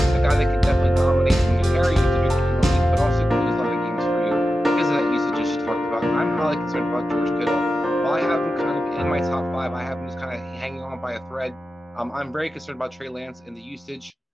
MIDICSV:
0, 0, Header, 1, 4, 480
1, 0, Start_track
1, 0, Key_signature, -1, "major"
1, 0, Tempo, 668896
1, 449, Time_signature, 4, 2, 24, 8
1, 3330, Tempo, 696864
1, 4770, Tempo, 750000
1, 6210, Tempo, 786370
1, 9335, End_track
2, 0, Start_track
2, 0, Title_t, "Grand piano"
2, 0, Program_c, 0, 0
2, 0, Control_c, 0, 64, 127
2, 0, Note_on_c, 0, 60, 71
2, 0, Note_on_c, 0, 65, 64
2, 0, Note_on_c, 0, 69, 80
2, 0, Note_on_c, 0, 72, 109
2, 187, Note_off_c, 0, 60, 0
2, 188, Note_off_c, 0, 69, 0
2, 189, Note_off_c, 0, 65, 0
2, 208, Note_on_c, 0, 65, 61
2, 210, Note_on_c, 0, 60, 65
2, 211, Note_on_c, 0, 69, 74
2, 427, Note_off_c, 0, 65, 0
2, 428, Note_off_c, 0, 60, 0
2, 428, Note_off_c, 0, 69, 0
2, 451, Note_on_c, 0, 65, 78
2, 454, Note_on_c, 0, 48, 48
2, 454, Note_on_c, 0, 60, 80
2, 455, Note_on_c, 0, 69, 79
2, 668, Note_off_c, 0, 65, 0
2, 669, Note_off_c, 0, 60, 0
2, 670, Note_off_c, 0, 69, 0
2, 686, Note_on_c, 0, 60, 69
2, 687, Note_on_c, 0, 65, 60
2, 688, Note_on_c, 0, 69, 69
2, 905, Note_off_c, 0, 60, 0
2, 905, Note_off_c, 0, 65, 0
2, 906, Note_off_c, 0, 69, 0
2, 927, Note_on_c, 0, 60, 67
2, 928, Note_on_c, 0, 65, 64
2, 928, Note_on_c, 0, 69, 69
2, 1141, Note_off_c, 0, 48, 0
2, 1145, Note_off_c, 0, 60, 0
2, 1146, Note_off_c, 0, 65, 0
2, 1146, Note_off_c, 0, 69, 0
2, 1165, Note_on_c, 0, 60, 64
2, 1165, Note_on_c, 0, 65, 60
2, 1165, Note_on_c, 0, 67, 70
2, 1384, Note_off_c, 0, 60, 0
2, 1384, Note_off_c, 0, 65, 0
2, 1384, Note_off_c, 0, 67, 0
2, 1406, Note_on_c, 0, 60, 101
2, 1407, Note_on_c, 0, 65, 91
2, 1408, Note_on_c, 0, 67, 108
2, 1624, Note_off_c, 0, 60, 0
2, 1625, Note_off_c, 0, 65, 0
2, 1625, Note_off_c, 0, 67, 0
2, 1652, Note_on_c, 0, 81, 59
2, 1653, Note_on_c, 0, 60, 69
2, 1654, Note_on_c, 0, 65, 62
2, 1655, Note_on_c, 0, 69, 80
2, 1867, Note_off_c, 0, 60, 0
2, 1868, Note_off_c, 0, 65, 0
2, 1868, Note_off_c, 0, 69, 0
2, 1872, Note_off_c, 0, 81, 0
2, 1890, Note_off_c, 0, 72, 0
2, 1890, Note_on_c, 0, 65, 69
2, 1890, Note_on_c, 0, 72, 69
2, 1890, Note_on_c, 0, 77, 62
2, 1891, Note_on_c, 0, 60, 71
2, 2013, Note_off_c, 0, 77, 0
2, 2027, Note_on_c, 0, 77, 54
2, 2105, Note_off_c, 0, 65, 0
2, 2106, Note_off_c, 0, 60, 0
2, 2106, Note_off_c, 0, 72, 0
2, 2133, Note_on_c, 0, 60, 68
2, 2134, Note_on_c, 0, 65, 55
2, 2136, Note_on_c, 0, 67, 69
2, 2344, Note_off_c, 0, 77, 0
2, 2347, Note_off_c, 0, 60, 0
2, 2348, Note_off_c, 0, 65, 0
2, 2348, Note_off_c, 0, 67, 0
2, 2370, Note_on_c, 0, 46, 53
2, 2370, Note_on_c, 0, 65, 71
2, 2371, Note_on_c, 0, 53, 51
2, 2371, Note_on_c, 0, 62, 76
2, 2372, Control_c, 0, 64, 0
2, 2373, Note_on_c, 0, 70, 84
2, 2514, Control_c, 0, 64, 127
2, 2586, Note_off_c, 0, 62, 0
2, 2586, Note_off_c, 0, 65, 0
2, 2587, Note_off_c, 0, 70, 0
2, 2611, Note_on_c, 0, 62, 57
2, 2611, Note_on_c, 0, 65, 56
2, 2614, Note_on_c, 0, 70, 73
2, 2826, Note_off_c, 0, 62, 0
2, 2827, Note_off_c, 0, 65, 0
2, 2828, Note_off_c, 0, 70, 0
2, 2854, Note_on_c, 0, 65, 61
2, 2855, Note_on_c, 0, 62, 63
2, 2857, Note_on_c, 0, 72, 70
2, 3060, Note_off_c, 0, 46, 0
2, 3061, Note_off_c, 0, 53, 0
2, 3069, Note_off_c, 0, 65, 0
2, 3070, Note_off_c, 0, 62, 0
2, 3071, Note_off_c, 0, 72, 0
2, 3095, Note_on_c, 0, 62, 65
2, 3095, Note_on_c, 0, 65, 57
2, 3096, Note_on_c, 0, 69, 63
2, 3311, Note_off_c, 0, 62, 0
2, 3312, Note_off_c, 0, 65, 0
2, 3312, Note_off_c, 0, 69, 0
2, 3336, Note_on_c, 0, 62, 97
2, 3337, Note_on_c, 0, 65, 86
2, 3338, Note_on_c, 0, 70, 102
2, 3546, Note_off_c, 0, 62, 0
2, 3547, Note_off_c, 0, 65, 0
2, 3547, Note_off_c, 0, 70, 0
2, 3569, Note_on_c, 0, 62, 69
2, 3571, Note_on_c, 0, 65, 62
2, 3571, Note_on_c, 0, 70, 72
2, 3782, Note_off_c, 0, 62, 0
2, 3783, Note_off_c, 0, 65, 0
2, 3783, Note_off_c, 0, 70, 0
2, 3802, Note_on_c, 0, 65, 60
2, 3804, Note_on_c, 0, 69, 72
2, 3805, Note_on_c, 0, 62, 66
2, 4018, Note_off_c, 0, 65, 0
2, 4019, Note_off_c, 0, 69, 0
2, 4020, Note_off_c, 0, 62, 0
2, 4040, Note_on_c, 0, 62, 57
2, 4041, Note_on_c, 0, 70, 75
2, 4043, Note_on_c, 0, 65, 53
2, 4259, Note_off_c, 0, 62, 0
2, 4259, Note_off_c, 0, 70, 0
2, 4260, Note_off_c, 0, 65, 0
2, 4280, Note_on_c, 0, 46, 53
2, 4281, Note_on_c, 0, 53, 49
2, 4281, Note_on_c, 0, 62, 70
2, 4282, Note_on_c, 0, 65, 68
2, 4282, Note_on_c, 0, 70, 80
2, 4502, Note_off_c, 0, 62, 0
2, 4502, Note_off_c, 0, 65, 0
2, 4502, Note_off_c, 0, 70, 0
2, 4523, Note_on_c, 0, 62, 58
2, 4525, Note_on_c, 0, 65, 50
2, 4527, Note_on_c, 0, 70, 69
2, 4747, Note_off_c, 0, 62, 0
2, 4748, Note_off_c, 0, 65, 0
2, 4749, Note_off_c, 0, 70, 0
2, 4773, Note_on_c, 0, 65, 53
2, 4774, Note_on_c, 0, 62, 55
2, 4776, Note_on_c, 0, 70, 64
2, 4975, Note_off_c, 0, 46, 0
2, 4976, Note_off_c, 0, 53, 0
2, 4982, Note_off_c, 0, 62, 0
2, 4982, Note_off_c, 0, 65, 0
2, 4983, Note_off_c, 0, 70, 0
2, 5008, Note_on_c, 0, 62, 58
2, 5009, Note_on_c, 0, 65, 51
2, 5010, Note_on_c, 0, 69, 64
2, 5218, Note_off_c, 0, 62, 0
2, 5218, Note_off_c, 0, 65, 0
2, 5219, Note_off_c, 0, 69, 0
2, 5240, Note_on_c, 0, 62, 79
2, 5241, Note_on_c, 0, 70, 100
2, 5242, Note_on_c, 0, 65, 77
2, 5454, Note_off_c, 0, 62, 0
2, 5455, Note_off_c, 0, 65, 0
2, 5455, Note_off_c, 0, 70, 0
2, 5477, Note_on_c, 0, 72, 69
2, 5478, Note_on_c, 0, 62, 57
2, 5479, Note_on_c, 0, 65, 58
2, 5695, Note_off_c, 0, 62, 0
2, 5695, Note_off_c, 0, 72, 0
2, 5696, Note_off_c, 0, 65, 0
2, 5718, Note_on_c, 0, 62, 60
2, 5720, Note_on_c, 0, 67, 64
2, 5721, Note_on_c, 0, 65, 55
2, 5939, Note_off_c, 0, 62, 0
2, 5940, Note_off_c, 0, 67, 0
2, 5941, Note_off_c, 0, 65, 0
2, 5955, Note_on_c, 0, 62, 60
2, 5956, Note_on_c, 0, 65, 55
2, 5958, Note_on_c, 0, 70, 65
2, 6184, Note_off_c, 0, 62, 0
2, 6185, Note_off_c, 0, 65, 0
2, 6186, Note_off_c, 0, 70, 0
2, 6192, Note_on_c, 0, 60, 47
2, 6205, Note_on_c, 0, 41, 52
2, 6205, Note_on_c, 0, 65, 51
2, 6216, Control_c, 0, 64, 0
2, 6218, Note_on_c, 0, 69, 57
2, 6316, Control_c, 0, 64, 127
2, 8968, Note_off_c, 0, 60, 0
2, 8980, Note_off_c, 0, 41, 0
2, 8980, Note_off_c, 0, 65, 0
2, 8992, Note_off_c, 0, 69, 0
2, 9335, End_track
3, 0, Start_track
3, 0, Title_t, "Fingered electric bass"
3, 0, Program_c, 1, 33
3, 0, Note_on_c, 1, 36, 76
3, 194, Note_off_c, 1, 36, 0
3, 207, Note_on_c, 1, 31, 80
3, 431, Note_off_c, 1, 31, 0
3, 454, Note_on_c, 1, 29, 92
3, 901, Note_off_c, 1, 29, 0
3, 935, Note_on_c, 1, 29, 79
3, 1382, Note_off_c, 1, 29, 0
3, 1410, Note_on_c, 1, 29, 82
3, 1859, Note_off_c, 1, 29, 0
3, 1890, Note_on_c, 1, 28, 68
3, 2111, Note_off_c, 1, 28, 0
3, 2139, Note_on_c, 1, 33, 72
3, 2355, Note_off_c, 1, 33, 0
3, 9335, End_track
4, 0, Start_track
4, 0, Title_t, "Drums"
4, 215, Note_on_c, 9, 42, 50
4, 287, Note_off_c, 9, 42, 0
4, 453, Note_on_c, 9, 36, 104
4, 454, Note_on_c, 9, 42, 73
4, 525, Note_off_c, 9, 36, 0
4, 525, Note_off_c, 9, 42, 0
4, 692, Note_on_c, 9, 42, 54
4, 763, Note_off_c, 9, 42, 0
4, 934, Note_on_c, 9, 36, 99
4, 935, Note_on_c, 9, 42, 81
4, 936, Note_on_c, 9, 38, 87
4, 1005, Note_off_c, 9, 36, 0
4, 1007, Note_off_c, 9, 38, 0
4, 1007, Note_off_c, 9, 42, 0
4, 1172, Note_on_c, 9, 42, 72
4, 1244, Note_off_c, 9, 42, 0
4, 1308, Note_on_c, 9, 38, 27
4, 1380, Note_off_c, 9, 38, 0
4, 1409, Note_on_c, 9, 36, 87
4, 1411, Note_on_c, 9, 42, 73
4, 1481, Note_off_c, 9, 36, 0
4, 1482, Note_off_c, 9, 42, 0
4, 1649, Note_on_c, 9, 42, 56
4, 1721, Note_off_c, 9, 42, 0
4, 1885, Note_on_c, 9, 38, 86
4, 1885, Note_on_c, 9, 42, 81
4, 1889, Note_on_c, 9, 36, 91
4, 1956, Note_off_c, 9, 42, 0
4, 1957, Note_off_c, 9, 38, 0
4, 1961, Note_off_c, 9, 36, 0
4, 2128, Note_on_c, 9, 42, 51
4, 2200, Note_off_c, 9, 42, 0
4, 9335, End_track
0, 0, End_of_file